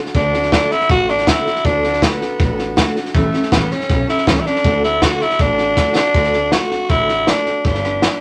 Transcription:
Already playing: steel-string acoustic guitar F#4 A4
0.00 steel-string acoustic guitar D4
0.06 snare
0.14 upright bass D2, steel-string acoustic guitar D3 A3 D4 F#4 A4, tenor saxophone D4, kick, snare
0.33 steel-string acoustic guitar D4 F#4 A4, snare
0.43 snare
0.52 steel-string acoustic guitar D3 A3 D4 F#4 A4, tenor saxophone D4, kick, snare, hi-hat pedal
0.71 steel-string acoustic guitar D4 F#4 A4, tenor saxophone E4, muted upright bass stroke, snare
0.80 snare
0.89 upright bass A1, steel-string acoustic guitar A3 D4 F#4 A4, tenor saxophone F#4, kick, snare
1.08 tenor saxophone D4, steel-string acoustic guitar D4 F#4 A4, snare
1.18 snare
1.27 steel-string acoustic guitar D3 A3 D4 F#4 A4, tenor saxophone E4, kick, snare, hi-hat pedal
1.45 steel-string acoustic guitar D4 F#4 A4, muted upright bass stroke, snare
1.56 snare
1.64 upright bass D2, steel-string acoustic guitar D3 A3 D4 F#4 A4, tenor saxophone D4, kick, snare
1.83 steel-string acoustic guitar D4 F#4 A4, snare
1.93 snare
2.01 steel-string acoustic guitar D3 A3 D4 F#4 A4, tenor saxophone B3, kick, snare, hi-hat pedal
2.20 steel-string acoustic guitar D4 F#4 A4, muted upright bass stroke, snare
2.38 upright bass A1, steel-string acoustic guitar A3 D4 F#4 A4, kick, snare
2.57 steel-string acoustic guitar D4 F#4 A4, snare
2.76 steel-string acoustic guitar D3 A3 D4 F#4 A4, kick, snare, hi-hat pedal
2.95 steel-string acoustic guitar D4 F#4 A4, muted upright bass stroke, snare
3.05 snare
3.14 upright bass A1, steel-string acoustic guitar A2 E3 G3 C#4 G4 A4, tenor saxophone A3, kick, snare
3.32 steel-string acoustic guitar G3 C#4 G4 A4, muted upright bass stroke, snare
3.43 snare
3.52 upright bass A1, steel-string acoustic guitar A2 E3 G3 C#4 G4 A4, tenor saxophone B3, kick, snare, hi-hat pedal
3.70 steel-string acoustic guitar G3 C#4 G4 A4, tenor saxophone C#4, muted upright bass stroke, snare
3.80 snare
3.89 upright bass B1, steel-string acoustic guitar G3 C#4 G4 A4, kick, snare
4.07 steel-string acoustic guitar G3 C#4 G4 A4, tenor saxophone E4, muted upright bass stroke, snare
4.18 snare
4.26 upright bass C#2, steel-string acoustic guitar A2 E3 G3 C#4 G4 A4, tenor saxophone C#4, kick, snare, hi-hat pedal
4.40 tenor saxophone E4
4.45 steel-string acoustic guitar G3 C#4 G4 A4, tenor saxophone D4, muted upright bass stroke, snare
4.55 snare
4.64 upright bass D2, steel-string acoustic guitar D3 A3 D4 F#4 A4, kick, snare
4.82 steel-string acoustic guitar D4 F#4 A4, tenor saxophone E4, snare
5.01 steel-string acoustic guitar D3 A3 D4 F#4 A4, tenor saxophone F#4, kick, snare, hi-hat pedal
5.20 steel-string acoustic guitar D4 F#4 A4, tenor saxophone E4, muted upright bass stroke, snare
5.30 snare
5.39 upright bass A1, steel-string acoustic guitar A3 D4 F#4 A4, tenor saxophone D4, kick, snare
5.58 steel-string acoustic guitar D4 F#4 A4, snare
5.77 steel-string acoustic guitar D3 A3 D4 F#4 A4, kick, snare, hi-hat pedal
5.95 tenor saxophone D4, steel-string acoustic guitar D4 F#4 A4, muted upright bass stroke, snare
6.14 upright bass D2, steel-string acoustic guitar D3 A3 D4 F#4 A4, kick, snare
6.24 snare
6.33 steel-string acoustic guitar D4 F#4 A4, snare
6.52 steel-string acoustic guitar A3 D4 F#4 A4, tenor saxophone F#4, snare, hi-hat pedal
6.70 steel-string acoustic guitar D4 F#4 A4, muted upright bass stroke, snare
6.89 upright bass A1, steel-string acoustic guitar D3 A3 D4 F#4 A4, tenor saxophone E4, kick, snare
7.08 steel-string acoustic guitar D4 F#4 A4, snare
7.26 steel-string acoustic guitar A3 D4 F#4 A4, tenor saxophone D4, snare, hi-hat pedal
7.45 steel-string acoustic guitar D4 F#4 A4, muted upright bass stroke, snare
7.64 upright bass G1, steel-string acoustic guitar G3 D4 G4 B4, tenor saxophone D4, kick, snare
7.74 snare
7.83 steel-string acoustic guitar D4 G4 B4, snare
8.02 steel-string acoustic guitar G3 D4 G4 B4, snare, hi-hat pedal

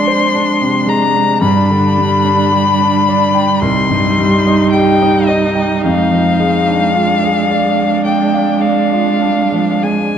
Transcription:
Already playing: grand piano F2 G#4 C5 D5, cello G#3, viola D4, violin C6
0.07 grand piano C5
0.35 grand piano D4
0.61 grand piano C3
0.86 grand piano G#3, violin A#5
1.15 grand piano C3
1.41 grand piano G2, cello G3, viola D4, violin B5
1.70 grand piano D3
1.97 grand piano G3
2.25 grand piano D4
2.52 grand piano G4
2.80 grand piano D4
3.09 grand piano D5
3.34 grand piano G5
3.60 grand piano C2, viola D#4, violin C6
3.90 grand piano G2
4.18 grand piano G3
4.47 grand piano D#4
4.71 grand piano G4, violin G5
5.02 grand piano D#4
5.26 violin D#5, grand piano D#5
5.55 grand piano G5
5.81 grand piano F2, cello G#3, violin F5
6.11 grand piano F3
6.40 grand piano G#3
6.68 grand piano D4
6.93 viola D4, grand piano F4
7.24 grand piano G#4
7.50 grand piano D5
7.79 grand piano F5
8.05 grand piano D5, violin G5
8.34 grand piano F5
8.61 grand piano D5, violin F5
8.93 grand piano F4
9.21 grand piano D4
9.52 grand piano F3
9.83 grand piano G#3, violin G#5

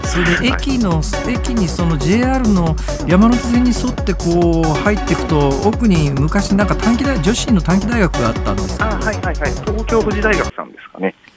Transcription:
0.04 synth stab C#4 F#4 C#5, kick, closed hi-hat
0.15 closed hi-hat, mid tom
0.25 analog synth bass F#1, synth arpeggio sound F#3, open hi-hat
0.37 analog synth bass F#1, closed hi-hat
0.47 synth arpeggio sound C#4, kick, closed hi-hat
0.59 closed hi-hat
0.69 analog synth bass G#1, synth arpeggio sound F#3, open hi-hat
0.81 analog synth bass G#1, closed hi-hat
0.91 synth arpeggio sound F#3, kick, closed hi-hat
1.03 closed hi-hat
1.13 analog synth bass F#1, synth stab C#4 F#4 C#5, synth arpeggio sound D4, open hi-hat
1.24 analog synth bass F#1, closed hi-hat, mid tom
1.35 synth arpeggio sound F#3, kick, closed hi-hat
1.46 synth arpeggio sound F#3, closed hi-hat, mid tom
1.57 analog synth bass B1, synth arpeggio sound F#3, open hi-hat
1.68 analog synth bass B1, closed hi-hat
1.79 synth stab C#4 F#4 C#5, kick, closed hi-hat
1.90 closed hi-hat, mid tom
2.01 analog synth bass F#1, synth arpeggio sound F#3, open hi-hat
2.12 analog synth bass F#2, closed hi-hat
2.23 synth arpeggio sound C#4, kick, closed hi-hat
2.34 closed hi-hat
2.44 analog synth bass F#1, synth arpeggio sound F#3, kick, open hi-hat
2.56 analog synth bass F#1, closed hi-hat
2.66 synth arpeggio sound F#3, kick, closed hi-hat
2.78 closed hi-hat
2.88 analog synth bass F#1, synth arpeggio sound D4, open hi-hat
3.00 analog synth bass F#1, closed hi-hat, mid tom
3.10 synth arpeggio sound F#3, synth stab C#4 F#4 C#5, kick, closed hi-hat
3.22 synth arpeggio sound F#3, closed hi-hat, mid tom
3.32 analog synth bass F#1, synth arpeggio sound F#3, synth stab C#4 F#4 C#5, open hi-hat
3.43 analog synth bass C#2, closed hi-hat
3.54 synth stab C#4 F#4 C#5, kick, closed hi-hat
3.65 closed hi-hat, mid tom
3.76 analog synth bass F#1, synth arpeggio sound F#3, open hi-hat
3.87 analog synth bass F#1, closed hi-hat
3.98 synth arpeggio sound C#4, kick, closed hi-hat
4.09 closed hi-hat
4.20 analog synth bass G#1, synth arpeggio sound F#3, open hi-hat
4.31 analog synth bass G#1, closed hi-hat
4.42 synth arpeggio sound F#3, kick, closed hi-hat
4.53 closed hi-hat
4.63 analog synth bass F#1, synth arpeggio sound F#4, open hi-hat
4.75 analog synth bass F#1, synth arpeggio sound F#3, synth stab C#4 F#4 C#5, closed hi-hat, mid tom
4.85 synth arpeggio sound E3, kick, closed hi-hat
4.97 synth stab C#4 F#4 C#5, synth arpeggio sound F#4, closed hi-hat, mid tom
5.07 analog synth bass B1, synth arpeggio sound F#3, synth stab C#4 F#4 C#5, open hi-hat
5.19 analog synth bass B1, synth arpeggio sound F#3, closed hi-hat, mid tom
5.29 synth stab C#4 F#4 C#5, kick, closed hi-hat
5.40 closed hi-hat, mid tom
5.51 analog synth bass F#1, synth arpeggio sound F#3, open hi-hat
5.62 analog synth bass F#2, closed hi-hat
5.73 synth arpeggio sound C#4, kick, closed hi-hat
5.84 closed hi-hat
5.95 analog synth bass F#1, synth arpeggio sound F#3, kick, open hi-hat
6.06 analog synth bass F#1, closed hi-hat
6.17 synth arpeggio sound F#3, kick, closed hi-hat
6.28 closed hi-hat
6.39 analog synth bass F#1, synth arpeggio sound D4, open hi-hat
6.50 analog synth bass F#1, closed hi-hat, mid tom
6.61 synth arpeggio sound F#3, synth stab C#4 F#4 C#5, kick, closed hi-hat
6.72 synth arpeggio sound F#3, closed hi-hat, mid tom
6.82 analog synth bass F#1, synth arpeggio sound F#3, synth stab C#4 F#4 C#5, open hi-hat
6.94 analog synth bass C#2, closed hi-hat
7.04 synth stab C#4 F#4 C#5, kick, closed hi-hat
7.16 closed hi-hat, mid tom
7.26 analog synth bass F#1, synth arpeggio sound F#3, open hi-hat
7.38 analog synth bass F#1, closed hi-hat
7.48 synth arpeggio sound C#4, kick, closed hi-hat
7.59 closed hi-hat
7.70 analog synth bass G#1, synth arpeggio sound F#3, open hi-hat
7.81 analog synth bass G#1, closed hi-hat
7.92 synth arpeggio sound F#3, kick, closed hi-hat
8.03 closed hi-hat
8.14 analog synth bass F#1, synth stab C#4 F#4 C#5, synth arpeggio sound D4, open hi-hat
8.25 analog synth bass F#1, closed hi-hat, mid tom
8.36 synth arpeggio sound F#3, kick, closed hi-hat
8.47 synth arpeggio sound F#3, closed hi-hat, mid tom
8.58 analog synth bass B1, synth arpeggio sound F#3, open hi-hat
8.69 analog synth bass B1, closed hi-hat
8.79 synth stab C#4 F#4 C#5, kick, closed hi-hat
8.91 closed hi-hat, mid tom
9.01 analog synth bass F#1, synth arpeggio sound F#3, open hi-hat
9.13 analog synth bass F#2, closed hi-hat
9.23 synth arpeggio sound C#4, kick, closed hi-hat
9.35 closed hi-hat
9.45 analog synth bass F#1, synth arpeggio sound F#3, kick, open hi-hat
9.56 analog synth bass F#1, closed hi-hat
9.67 synth arpeggio sound F#3, kick, closed hi-hat
9.78 closed hi-hat
9.89 analog synth bass F#1, synth arpeggio sound D4, open hi-hat
10.00 analog synth bass F#1, closed hi-hat, mid tom
10.11 synth arpeggio sound F#3, synth stab C#4 F#4 C#5, kick, closed hi-hat
10.22 synth arpeggio sound F#3, closed hi-hat, mid tom
10.33 analog synth bass F#1, synth arpeggio sound F#3, synth stab C#4 F#4 C#5, open hi-hat
10.44 analog synth bass C#2, closed hi-hat

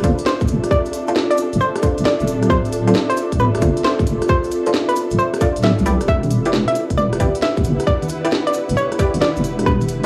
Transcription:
Already playing: ambient pad C4 F4 A4 E5, string section D4 A4 B4, synth pluck B4
0.04 wobble bass G1, synth stab D4 F4 A4 C5, kick, closed hi-hat, cabasa
0.18 closed hi-hat, cabasa
0.26 synth pluck C5, snare, cabasa
0.41 wobble bass D1, kick, closed hi-hat, cabasa
0.48 wobble bass F1, closed hi-hat, cabasa
0.64 cross-stick, closed hi-hat, cabasa
0.71 synth pluck D5, kick, cross-stick, cabasa
0.86 closed hi-hat, cabasa
0.93 closed hi-hat, cabasa
1.07 synth stab D4 F4 A4 C5, closed hi-hat, cabasa
1.15 snare, cabasa
1.31 synth pluck D5, closed hi-hat
1.38 closed hi-hat, cabasa
1.53 wobble bass D1, closed hi-hat, cabasa
1.61 synth pluck C5, cabasa
1.76 cross-stick, closed hi-hat
1.83 synth stab D4 F4 A4 C5, kick, closed hi-hat, cabasa
1.98 wobble bass D1, closed hi-hat, cabasa
2.05 synth pluck D5, snare, cabasa
2.20 wobble bass F1, closed hi-hat, cabasa
2.28 wobble bass D1, closed hi-hat, cabasa
2.43 cross-stick, closed hi-hat, cabasa
2.50 synth pluck C5, kick, cross-stick, cabasa
2.65 closed hi-hat, cabasa
2.72 closed hi-hat, cabasa
2.87 synth stab D4 F4 A4 C5, closed hi-hat, cabasa
2.94 snare, cabasa
3.10 synth pluck C5, closed hi-hat
3.17 closed hi-hat, cabasa
3.32 wobble bass D1, kick, closed hi-hat, cabasa
3.39 synth pluck B4, cabasa
3.55 cross-stick, closed hi-hat
3.62 wobble bass G1, synth stab D4 F4 A4 C5, kick, closed hi-hat, cabasa
3.77 closed hi-hat, cabasa
3.84 synth pluck C5, snare, cabasa
3.99 wobble bass D1, kick, closed hi-hat, cabasa
4.07 wobble bass F1, closed hi-hat, cabasa
4.22 cross-stick, closed hi-hat, cabasa
4.28 synth pluck C5, kick, cross-stick, cabasa
4.43 closed hi-hat, cabasa
4.51 closed hi-hat, cabasa
4.66 synth stab D4 F4 A4 C5, closed hi-hat, cabasa
4.74 snare, cabasa
4.89 synth pluck B4, closed hi-hat, cabasa
4.96 closed hi-hat, cabasa
5.10 wobble bass D1, closed hi-hat, cabasa
5.19 synth pluck C5, cabasa
5.34 cross-stick, closed hi-hat, cabasa
5.41 synth stab D4 F4 A4 D5, kick, closed hi-hat, cabasa
5.56 wobble bass D1, closed hi-hat, cabasa
5.63 synth pluck E5, snare, cabasa
5.78 wobble bass D2, closed hi-hat, cabasa
5.86 wobble bass C2, synth stab E4 G4 B4 D5, closed hi-hat, cabasa
6.00 wobble bass E1, cross-stick, closed hi-hat, cabasa
6.08 ambient pad D4 G4 B4 F#5, string section E4, synth pluck E5, kick, cross-stick, cabasa
6.23 closed hi-hat, high conga, cabasa
6.31 closed hi-hat, cabasa
6.45 synth stab E4 G4 B4 D5, string section B4, closed hi-hat, cabasa
6.53 snare, cabasa
6.68 synth pluck E5, closed hi-hat
6.75 closed hi-hat, cabasa
6.90 wobble bass E1, kick, closed hi-hat, cabasa
6.98 synth pluck D5, cabasa
7.13 cross-stick, closed hi-hat
7.20 wobble bass A1, synth stab E4 G4 B4 D5, kick, closed hi-hat, cabasa
7.35 closed hi-hat, cabasa
7.42 synth pluck E5, snare, cabasa
7.57 wobble bass E1, kick, closed hi-hat, cabasa
7.64 wobble bass G1, closed hi-hat, cabasa
7.79 cross-stick, closed hi-hat, cabasa
7.87 synth pluck D5, kick, cross-stick, cabasa
8.02 closed hi-hat, high conga, cabasa
8.09 closed hi-hat, cabasa
8.25 synth stab E4 G4 B4 D5, closed hi-hat, cabasa
8.32 snare, cabasa
8.47 synth pluck D5, closed hi-hat
8.53 closed hi-hat, cabasa
8.69 wobble bass E1, closed hi-hat, cabasa
8.77 synth pluck C#5, cabasa
8.92 cross-stick, closed hi-hat
8.99 synth stab E4 G4 B4 D5, kick, closed hi-hat, cabasa
9.14 wobble bass E1, closed hi-hat, high conga, cabasa
9.21 synth pluck D5, snare, cabasa
9.37 wobble bass G1, closed hi-hat, cabasa
9.44 wobble bass E1, closed hi-hat, cabasa
9.59 cross-stick, closed hi-hat, cabasa
9.66 ambient pad A4, synth pluck B4, kick, cross-stick, cabasa
9.81 closed hi-hat, high conga, cabasa
9.88 closed hi-hat, cabasa

